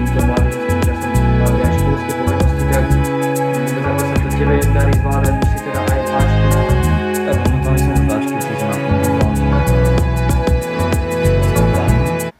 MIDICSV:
0, 0, Header, 1, 6, 480
1, 0, Start_track
1, 0, Key_signature, 4, "minor"
1, 0, Tempo, 631579
1, 1826, Time_signature, 4, 2, 24, 8
1, 9355, End_track
2, 0, Start_track
2, 0, Title_t, "Synth texture"
2, 0, Program_c, 0, 99
2, 0, Note_on_c, 0, 80, 71
2, 9355, Note_off_c, 0, 80, 0
2, 9355, End_track
3, 0, Start_track
3, 0, Title_t, "String section"
3, 0, Program_c, 1, 48
3, 0, Note_on_c, 1, 47, 68
3, 0, Note_on_c, 1, 61, 81
3, 0, Note_on_c, 1, 64, 61
3, 0, Note_on_c, 1, 71, 67
3, 192, Note_on_c, 1, 57, 65
3, 678, Note_off_c, 1, 61, 0
3, 1824, Note_on_c, 1, 49, 79
3, 1826, Note_off_c, 1, 47, 0
3, 1827, Note_off_c, 1, 57, 0
3, 1966, Note_on_c, 1, 61, 64
3, 3742, Note_off_c, 1, 64, 0
3, 3743, Note_off_c, 1, 71, 0
3, 3743, Note_on_c, 1, 56, 75
3, 3745, Note_off_c, 1, 49, 0
3, 3745, Note_off_c, 1, 61, 0
3, 3822, Note_on_c, 1, 63, 63
3, 4214, Note_on_c, 1, 72, 81
3, 4426, Note_on_c, 1, 66, 73
3, 5664, Note_off_c, 1, 56, 0
3, 5664, Note_on_c, 1, 49, 79
3, 5666, Note_off_c, 1, 63, 0
3, 5667, Note_off_c, 1, 72, 0
3, 5791, Note_on_c, 1, 61, 72
3, 6329, Note_on_c, 1, 52, 80
3, 6357, Note_on_c, 1, 71, 84
3, 6441, Note_off_c, 1, 66, 0
3, 7582, Note_on_c, 1, 47, 68
3, 7585, Note_off_c, 1, 49, 0
3, 7906, Note_on_c, 1, 57, 66
3, 8216, Note_off_c, 1, 61, 0
3, 9355, Note_off_c, 1, 47, 0
3, 9355, Note_off_c, 1, 52, 0
3, 9355, Note_off_c, 1, 57, 0
3, 9355, Note_off_c, 1, 71, 0
3, 9355, End_track
4, 0, Start_track
4, 0, Title_t, "Fretless electric bass"
4, 0, Program_c, 2, 35
4, 0, Note_on_c, 2, 35, 69
4, 216, Note_off_c, 2, 35, 0
4, 280, Note_on_c, 2, 35, 81
4, 354, Note_off_c, 2, 35, 0
4, 867, Note_on_c, 2, 35, 88
4, 1177, Note_off_c, 2, 35, 0
4, 1240, Note_on_c, 2, 40, 83
4, 1314, Note_off_c, 2, 40, 0
4, 1348, Note_on_c, 2, 30, 80
4, 1441, Note_off_c, 2, 30, 0
4, 1824, Note_on_c, 2, 37, 87
4, 2136, Note_off_c, 2, 37, 0
4, 2201, Note_on_c, 2, 37, 86
4, 2275, Note_off_c, 2, 37, 0
4, 3159, Note_on_c, 2, 37, 94
4, 3455, Note_off_c, 2, 37, 0
4, 3507, Note_on_c, 2, 32, 78
4, 4057, Note_off_c, 2, 32, 0
4, 4120, Note_on_c, 2, 32, 87
4, 4194, Note_off_c, 2, 32, 0
4, 4705, Note_on_c, 2, 32, 91
4, 5016, Note_off_c, 2, 32, 0
4, 5080, Note_on_c, 2, 36, 85
4, 5154, Note_off_c, 2, 36, 0
4, 5187, Note_on_c, 2, 39, 79
4, 5281, Note_off_c, 2, 39, 0
4, 5665, Note_on_c, 2, 37, 83
4, 5976, Note_off_c, 2, 37, 0
4, 6040, Note_on_c, 2, 37, 86
4, 6114, Note_off_c, 2, 37, 0
4, 6998, Note_on_c, 2, 37, 90
4, 7294, Note_off_c, 2, 37, 0
4, 7343, Note_on_c, 2, 35, 71
4, 7895, Note_off_c, 2, 35, 0
4, 7958, Note_on_c, 2, 35, 87
4, 8033, Note_off_c, 2, 35, 0
4, 8543, Note_on_c, 2, 30, 86
4, 8722, Note_off_c, 2, 30, 0
4, 8783, Note_on_c, 2, 33, 71
4, 8879, Note_off_c, 2, 33, 0
4, 9023, Note_on_c, 2, 35, 76
4, 9119, Note_off_c, 2, 35, 0
4, 9355, End_track
5, 0, Start_track
5, 0, Title_t, "Tabla"
5, 145, Note_on_c, 9, 60, 59
5, 221, Note_off_c, 9, 60, 0
5, 519, Note_on_c, 9, 63, 43
5, 520, Note_on_c, 9, 64, 83
5, 595, Note_off_c, 9, 63, 0
5, 596, Note_off_c, 9, 64, 0
5, 1108, Note_on_c, 9, 60, 61
5, 1184, Note_off_c, 9, 60, 0
5, 1242, Note_on_c, 9, 64, 75
5, 1244, Note_on_c, 9, 60, 59
5, 1246, Note_on_c, 9, 63, 40
5, 1318, Note_off_c, 9, 64, 0
5, 1320, Note_off_c, 9, 60, 0
5, 1322, Note_off_c, 9, 63, 0
5, 1588, Note_on_c, 9, 63, 33
5, 1664, Note_off_c, 9, 63, 0
5, 1719, Note_on_c, 9, 64, 86
5, 1727, Note_on_c, 9, 60, 57
5, 1795, Note_off_c, 9, 64, 0
5, 1803, Note_off_c, 9, 60, 0
5, 2440, Note_on_c, 9, 63, 47
5, 2516, Note_off_c, 9, 63, 0
5, 2920, Note_on_c, 9, 60, 61
5, 2925, Note_on_c, 9, 64, 82
5, 2996, Note_off_c, 9, 60, 0
5, 3001, Note_off_c, 9, 64, 0
5, 3025, Note_on_c, 9, 60, 59
5, 3101, Note_off_c, 9, 60, 0
5, 3394, Note_on_c, 9, 60, 61
5, 3470, Note_off_c, 9, 60, 0
5, 3503, Note_on_c, 9, 63, 30
5, 3579, Note_off_c, 9, 63, 0
5, 3987, Note_on_c, 9, 60, 50
5, 4063, Note_off_c, 9, 60, 0
5, 4360, Note_on_c, 9, 64, 79
5, 4361, Note_on_c, 9, 63, 49
5, 4436, Note_off_c, 9, 64, 0
5, 4437, Note_off_c, 9, 63, 0
5, 4948, Note_on_c, 9, 60, 61
5, 5024, Note_off_c, 9, 60, 0
5, 5079, Note_on_c, 9, 64, 68
5, 5081, Note_on_c, 9, 60, 53
5, 5082, Note_on_c, 9, 63, 47
5, 5155, Note_off_c, 9, 64, 0
5, 5157, Note_off_c, 9, 60, 0
5, 5158, Note_off_c, 9, 63, 0
5, 5428, Note_on_c, 9, 63, 35
5, 5504, Note_off_c, 9, 63, 0
5, 5561, Note_on_c, 9, 60, 56
5, 5566, Note_on_c, 9, 64, 84
5, 5637, Note_off_c, 9, 60, 0
5, 5642, Note_off_c, 9, 64, 0
5, 6277, Note_on_c, 9, 63, 50
5, 6353, Note_off_c, 9, 63, 0
5, 6759, Note_on_c, 9, 60, 65
5, 6765, Note_on_c, 9, 64, 81
5, 6835, Note_off_c, 9, 60, 0
5, 6841, Note_off_c, 9, 64, 0
5, 6862, Note_on_c, 9, 60, 63
5, 6938, Note_off_c, 9, 60, 0
5, 7239, Note_on_c, 9, 60, 67
5, 7315, Note_off_c, 9, 60, 0
5, 7822, Note_on_c, 9, 60, 61
5, 7898, Note_off_c, 9, 60, 0
5, 8197, Note_on_c, 9, 63, 52
5, 8198, Note_on_c, 9, 64, 68
5, 8273, Note_off_c, 9, 63, 0
5, 8274, Note_off_c, 9, 64, 0
5, 8781, Note_on_c, 9, 60, 64
5, 8857, Note_off_c, 9, 60, 0
5, 8917, Note_on_c, 9, 63, 50
5, 8917, Note_on_c, 9, 64, 74
5, 8918, Note_on_c, 9, 60, 60
5, 8993, Note_off_c, 9, 63, 0
5, 8993, Note_off_c, 9, 64, 0
5, 8994, Note_off_c, 9, 60, 0
5, 9355, End_track
6, 0, Start_track
6, 0, Title_t, "Drums"
6, 48, Note_on_c, 9, 82, 27
6, 124, Note_off_c, 9, 82, 0
6, 146, Note_on_c, 9, 36, 54
6, 152, Note_on_c, 9, 82, 77
6, 222, Note_off_c, 9, 36, 0
6, 228, Note_off_c, 9, 82, 0
6, 281, Note_on_c, 9, 36, 105
6, 288, Note_on_c, 9, 82, 30
6, 357, Note_off_c, 9, 36, 0
6, 364, Note_off_c, 9, 82, 0
6, 393, Note_on_c, 9, 82, 39
6, 469, Note_off_c, 9, 82, 0
6, 529, Note_on_c, 9, 82, 29
6, 605, Note_off_c, 9, 82, 0
6, 626, Note_on_c, 9, 36, 97
6, 634, Note_on_c, 9, 82, 67
6, 702, Note_off_c, 9, 36, 0
6, 710, Note_off_c, 9, 82, 0
6, 769, Note_on_c, 9, 82, 30
6, 845, Note_off_c, 9, 82, 0
6, 874, Note_on_c, 9, 82, 41
6, 950, Note_off_c, 9, 82, 0
6, 1115, Note_on_c, 9, 82, 71
6, 1191, Note_off_c, 9, 82, 0
6, 1251, Note_on_c, 9, 82, 30
6, 1327, Note_off_c, 9, 82, 0
6, 1355, Note_on_c, 9, 82, 42
6, 1431, Note_off_c, 9, 82, 0
6, 1594, Note_on_c, 9, 82, 70
6, 1670, Note_off_c, 9, 82, 0
6, 1729, Note_on_c, 9, 82, 29
6, 1805, Note_off_c, 9, 82, 0
6, 1825, Note_on_c, 9, 36, 105
6, 1834, Note_on_c, 9, 82, 42
6, 1901, Note_off_c, 9, 36, 0
6, 1910, Note_off_c, 9, 82, 0
6, 1969, Note_on_c, 9, 82, 27
6, 2045, Note_off_c, 9, 82, 0
6, 2074, Note_on_c, 9, 82, 70
6, 2150, Note_off_c, 9, 82, 0
6, 2210, Note_on_c, 9, 82, 29
6, 2286, Note_off_c, 9, 82, 0
6, 2315, Note_on_c, 9, 82, 39
6, 2391, Note_off_c, 9, 82, 0
6, 2450, Note_on_c, 9, 82, 28
6, 2526, Note_off_c, 9, 82, 0
6, 2554, Note_on_c, 9, 82, 67
6, 2630, Note_off_c, 9, 82, 0
6, 2689, Note_on_c, 9, 82, 28
6, 2765, Note_off_c, 9, 82, 0
6, 2793, Note_on_c, 9, 82, 38
6, 2869, Note_off_c, 9, 82, 0
6, 3032, Note_on_c, 9, 82, 70
6, 3108, Note_off_c, 9, 82, 0
6, 3160, Note_on_c, 9, 36, 95
6, 3169, Note_on_c, 9, 82, 30
6, 3236, Note_off_c, 9, 36, 0
6, 3245, Note_off_c, 9, 82, 0
6, 3273, Note_on_c, 9, 82, 42
6, 3349, Note_off_c, 9, 82, 0
6, 3512, Note_on_c, 9, 82, 69
6, 3588, Note_off_c, 9, 82, 0
6, 3646, Note_on_c, 9, 82, 30
6, 3722, Note_off_c, 9, 82, 0
6, 3745, Note_on_c, 9, 36, 95
6, 3752, Note_on_c, 9, 82, 44
6, 3821, Note_off_c, 9, 36, 0
6, 3828, Note_off_c, 9, 82, 0
6, 3888, Note_on_c, 9, 82, 27
6, 3964, Note_off_c, 9, 82, 0
6, 3985, Note_on_c, 9, 36, 54
6, 3992, Note_on_c, 9, 82, 69
6, 4061, Note_off_c, 9, 36, 0
6, 4068, Note_off_c, 9, 82, 0
6, 4121, Note_on_c, 9, 36, 93
6, 4128, Note_on_c, 9, 82, 28
6, 4197, Note_off_c, 9, 36, 0
6, 4204, Note_off_c, 9, 82, 0
6, 4234, Note_on_c, 9, 82, 39
6, 4310, Note_off_c, 9, 82, 0
6, 4368, Note_on_c, 9, 82, 29
6, 4444, Note_off_c, 9, 82, 0
6, 4466, Note_on_c, 9, 36, 87
6, 4472, Note_on_c, 9, 82, 64
6, 4542, Note_off_c, 9, 36, 0
6, 4548, Note_off_c, 9, 82, 0
6, 4608, Note_on_c, 9, 82, 29
6, 4684, Note_off_c, 9, 82, 0
6, 4712, Note_on_c, 9, 82, 38
6, 4788, Note_off_c, 9, 82, 0
6, 4952, Note_on_c, 9, 82, 69
6, 5028, Note_off_c, 9, 82, 0
6, 5088, Note_on_c, 9, 82, 28
6, 5164, Note_off_c, 9, 82, 0
6, 5194, Note_on_c, 9, 82, 41
6, 5270, Note_off_c, 9, 82, 0
6, 5432, Note_on_c, 9, 82, 62
6, 5508, Note_off_c, 9, 82, 0
6, 5567, Note_on_c, 9, 82, 30
6, 5643, Note_off_c, 9, 82, 0
6, 5665, Note_on_c, 9, 36, 99
6, 5673, Note_on_c, 9, 82, 41
6, 5741, Note_off_c, 9, 36, 0
6, 5749, Note_off_c, 9, 82, 0
6, 5808, Note_on_c, 9, 82, 25
6, 5884, Note_off_c, 9, 82, 0
6, 5912, Note_on_c, 9, 82, 67
6, 5988, Note_off_c, 9, 82, 0
6, 6047, Note_on_c, 9, 82, 30
6, 6123, Note_off_c, 9, 82, 0
6, 6153, Note_on_c, 9, 82, 38
6, 6229, Note_off_c, 9, 82, 0
6, 6288, Note_on_c, 9, 82, 27
6, 6364, Note_off_c, 9, 82, 0
6, 6393, Note_on_c, 9, 82, 68
6, 6469, Note_off_c, 9, 82, 0
6, 6528, Note_on_c, 9, 82, 28
6, 6604, Note_off_c, 9, 82, 0
6, 6632, Note_on_c, 9, 82, 38
6, 6708, Note_off_c, 9, 82, 0
6, 6871, Note_on_c, 9, 82, 68
6, 6947, Note_off_c, 9, 82, 0
6, 6999, Note_on_c, 9, 36, 91
6, 7006, Note_on_c, 9, 82, 30
6, 7075, Note_off_c, 9, 36, 0
6, 7082, Note_off_c, 9, 82, 0
6, 7111, Note_on_c, 9, 82, 40
6, 7187, Note_off_c, 9, 82, 0
6, 7351, Note_on_c, 9, 82, 68
6, 7427, Note_off_c, 9, 82, 0
6, 7486, Note_on_c, 9, 82, 29
6, 7562, Note_off_c, 9, 82, 0
6, 7584, Note_on_c, 9, 36, 103
6, 7591, Note_on_c, 9, 82, 41
6, 7660, Note_off_c, 9, 36, 0
6, 7667, Note_off_c, 9, 82, 0
6, 7727, Note_on_c, 9, 82, 26
6, 7803, Note_off_c, 9, 82, 0
6, 7823, Note_on_c, 9, 36, 57
6, 7831, Note_on_c, 9, 82, 69
6, 7899, Note_off_c, 9, 36, 0
6, 7907, Note_off_c, 9, 82, 0
6, 7958, Note_on_c, 9, 36, 99
6, 7965, Note_on_c, 9, 82, 29
6, 8034, Note_off_c, 9, 36, 0
6, 8041, Note_off_c, 9, 82, 0
6, 8071, Note_on_c, 9, 82, 36
6, 8147, Note_off_c, 9, 82, 0
6, 8205, Note_on_c, 9, 82, 26
6, 8281, Note_off_c, 9, 82, 0
6, 8303, Note_on_c, 9, 36, 87
6, 8310, Note_on_c, 9, 82, 70
6, 8379, Note_off_c, 9, 36, 0
6, 8386, Note_off_c, 9, 82, 0
6, 8444, Note_on_c, 9, 82, 30
6, 8520, Note_off_c, 9, 82, 0
6, 8550, Note_on_c, 9, 82, 37
6, 8626, Note_off_c, 9, 82, 0
6, 8685, Note_on_c, 9, 82, 27
6, 8761, Note_off_c, 9, 82, 0
6, 8790, Note_on_c, 9, 82, 69
6, 8866, Note_off_c, 9, 82, 0
6, 8926, Note_on_c, 9, 82, 29
6, 9002, Note_off_c, 9, 82, 0
6, 9032, Note_on_c, 9, 82, 40
6, 9108, Note_off_c, 9, 82, 0
6, 9168, Note_on_c, 9, 82, 28
6, 9244, Note_off_c, 9, 82, 0
6, 9272, Note_on_c, 9, 82, 71
6, 9348, Note_off_c, 9, 82, 0
6, 9355, End_track
0, 0, End_of_file